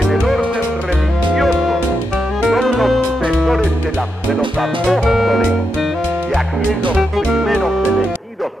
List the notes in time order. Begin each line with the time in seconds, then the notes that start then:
0.00 G2 G3 A#3 D4 F4 F#4 G4 A#4, kick, hi-hat pedal, ride
0.18 A#3 A#4, kick, ride
0.30 F2
0.42 snare
0.50 muted upright bass stroke, snare
0.62 D#2, kick, hi-hat pedal, ride
0.81 ride
0.91 C#2 D#3 D#4, kick, ride
1.08 F3 F4
1.22 F2 B3 D#4 F4 G#4, kick, snare, hi-hat pedal, ride
1.41 kick
1.52 D#2, kick, ride
1.82 C#2 B3 D#4 F4 G#4, kick, hi-hat pedal, ride
1.92 B1
2.01 G#1, ride
2.11 C2 G3 G4, kick, ride
2.30 G#3 G#4
2.41 G#1 A#3 D4 D#4 G4 A#4, kick, hi-hat pedal, ride
2.61 C4 C5, muted upright bass stroke, ride
2.71 A#1 C4 C5, kick, ride
3.03 C2, kick, hi-hat pedal, ride
3.21 E3 E4, snare
3.33 C#2, kick, ride
3.63 D#2 B3 D#4 E4 G#4, kick, hi-hat pedal, ride
3.83 ride
3.93 F#2, kick, ride
4.23 G#2 A#3 C#4 E4 G#4, kick, hi-hat pedal, ride
4.41 muted upright bass stroke, snare
4.53 B2 D#3, kick, ride
4.57 D#4
4.73 F3 F4, snare
4.83 A#2 F#3 F#4, kick, hi-hat pedal, ride
5.02 A#3 A#4, kick, ride
5.13 G#2
5.32 A#3 C#4 D#4 F#4
5.43 F#2, kick, hi-hat pedal, ride
5.74 F2 D#3 D#4, kick, ride
5.92 F3 F4
6.03 D#2, kick, hi-hat pedal, ride
6.22 ride
6.34 E2, kick, ride
6.52 A#3 B3 D4 G#4
6.64 C#2, kick, hi-hat pedal, ride
6.73 B1
6.83 G#1, snare, ride
6.94 D#2 G3 G4, kick, ride
7.13 G#3 G#4
7.24 D2 A#3 D4 F4 G4 A#4, kick, hi-hat pedal, ride
7.44 G#3 G#4
7.54 C2 G3 G4, kick, ride
7.84 G1 A#3 D4 E4 G4, kick, hi-hat pedal, ride
8.03 F3 F4, ride